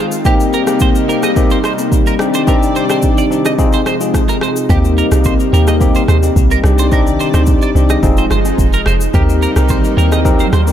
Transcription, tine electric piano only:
0.25 A#3 C4 D#4 G4
0.67 A#3 C4 D#4 G4
1.08 A#3 C4 D#4 G4
1.36 A#3 C4 D#4 G4
1.78 A#3 C4 D#4 G4
2.19 C4 D4 D#4 G4
2.47 C4 D4 D#4 G4
2.89 C4 D4 D#4 G4
3.30 C4 D4 D#4 G4
3.58 C4 D#4 F4 G#4
4.00 C4 D#4 F4 G#4
4.69 A#3 C4 D#4 G4
5.11 A#3 C4 D#4 G4
5.53 A#3 C4 D#4 G4
5.80 A#3 C4 D#4 G4
6.23 A#3 C4 D#4 G4
6.64 C4 D4 D#4 G4
6.92 C4 D4 D#4 G4
7.34 C4 D4 D#4 G4
7.75 C4 D4 D#4 G4
8.03 C4 D#4 F4 G#4
8.45 C4 D#4 F4 G#4
9.14 C4 D#4 G4 A#4
9.56 C4 D#4 G4 A#4
9.97 C4 D#4 G4 A#4
10.25 C4 D#4 G4 A#4
10.67 C4 D#4 G4 A#4

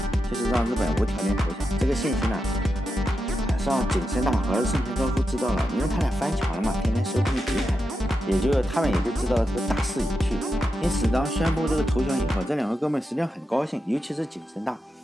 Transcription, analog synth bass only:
0.03 D1
0.24 D1
0.45 D1
0.76 G1
0.87 G1
1.08 G1
1.29 G1
1.60 G1
1.71 G1
1.92 G1
2.13 G1
2.44 G1
2.55 G1
2.76 G1
2.97 G1
3.28 D1
3.39 D1
3.60 D1
3.81 D1
4.12 G1
4.23 G1
4.44 G1
4.65 G1
4.96 G1
5.06 G1
5.27 G1
5.48 G1
5.80 G1
5.90 G1
6.11 G1
6.32 G1
6.64 D1
6.74 D1
6.95 G2
7.16 G2
7.48 G1
7.58 G1
7.79 G1
8.00 G1
8.32 G1
8.42 G1
8.63 G1
8.84 G1
9.16 G1
9.26 G1
9.47 G1
9.68 G1
9.99 D1
10.10 D1
10.31 D1
10.52 D1
10.83 G1
10.94 G1
11.15 G1
11.36 G1
11.67 G1
11.78 G1
11.99 G1
12.20 G1

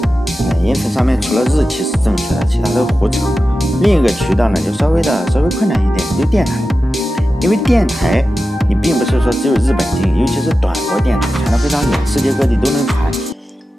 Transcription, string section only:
Already playing: D#3
0.03 D5 G5
0.75 G#3 C4 G5
1.94 F4 A#4 G#5
2.89 C5 A#5
3.84 D#3 D5 G5
4.56 G#3 C4 G5
5.75 D#3 A#4 A#5
6.70 C5 A#5
7.65 D5 G5
8.37 G#3 C4
9.56 D#4 A#4 G#5
10.51 D#3 C5 A#5
11.46 D5 G5
12.18 G#3 C4

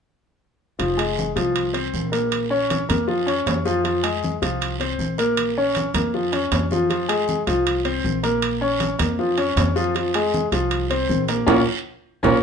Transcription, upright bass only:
0.79 F1
1.36 C2
1.94 A#1
2.89 F2
3.46 F2
4.42 C2
4.99 A#1
5.94 F2
6.52 F2
7.47 C2
8.04 A#1
9.00 F2
9.56 F2
10.52 C2
11.09 A#1
11.47 A#1
12.23 A#1

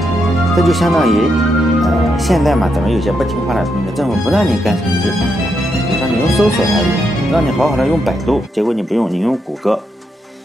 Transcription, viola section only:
Already playing: C4 F4
0.12 G#3 G#4
0.29 C4 F4
0.47 G#3 G#4
0.65 C4 F4
0.83 D#4 G4
1.01 C4 D#4
1.18 D#4 G4
1.36 C4 D#4
1.53 D#4 G4
1.71 C4 D#4
1.89 A#3 F4
2.07 C#4
2.25 A#3 F4
2.43 C#4
2.61 A#3 F4
2.79 C#4
2.99 F3 F4
3.18 G#3 G#4
3.36 F3 F4
3.55 G#3 G#4
3.73 E3 E4
3.92 G3 G4
4.10 C4 G#4
4.29 C4 G#4
4.48 C4 G#4
4.65 C4 G#4
4.84 C4 G#4
5.02 C4 G#4
5.20 C4 E4
5.38 C4 E4
5.56 C4 E4
5.73 C4 E4
5.92 C4 E4
6.09 C4 E4
6.27 G#3 F4
6.44 G#3 F4
6.61 G#3 F4
6.79 G#3 F4
6.98 G3 F4
7.16 G3 F4
7.34 G#3 F4
7.53 G#3 F4
7.71 G3
7.99 G#3
8.08 G3
8.26 E3
8.44 C4 F4

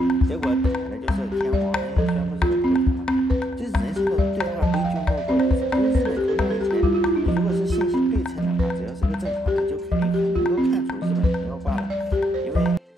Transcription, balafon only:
Already playing: F4
0.00 C4
0.42 C4
0.65 B4
1.10 G3
1.32 G4
1.53 G3 D5
1.76 C5
1.98 F3 A4
2.42 F4
2.64 C4
3.08 C4
3.30 B4
3.74 G3
3.96 G4
4.18 G3 D5
4.41 C5
4.62 F3 A5
4.74 G5
4.84 F5
4.96 E5
5.07 D5
5.17 E5
5.28 C4 D5
5.39 C5
5.51 B4
5.62 C5
5.72 C4 D5
5.84 C5
5.95 B4
6.06 A4
6.17 G4
6.28 A4
6.39 G3 B4
6.50 A4
6.61 G4
6.72 F4
6.83 G3 E4
6.94 F4
7.05 E4
7.16 D4
7.28 F3
7.49 G4
7.72 F4
7.94 C4
8.38 F3
8.59 B4
9.03 G3
9.25 D5
9.47 G4
9.92 F3
10.14 G4
10.35 F4
10.58 C4
11.02 F3
11.24 B4
11.68 G3
11.90 D5
12.12 G4
12.34 C5
12.56 F3

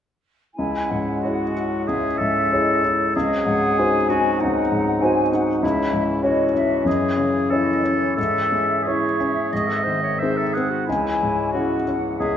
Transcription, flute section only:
0.55 G#5
0.89 F#5
1.87 E5
2.52 D#5
2.83 C#5
3.15 D#5
3.45 F#5
3.77 G#5
4.39 F#5
5.01 G#5
5.31 F#5
5.63 E5
6.24 D#5
6.55 E5
6.86 D#5
7.20 C#5
7.52 D#5
7.83 C#5
8.19 E5
10.88 G#5
11.54 F#5
12.19 E5

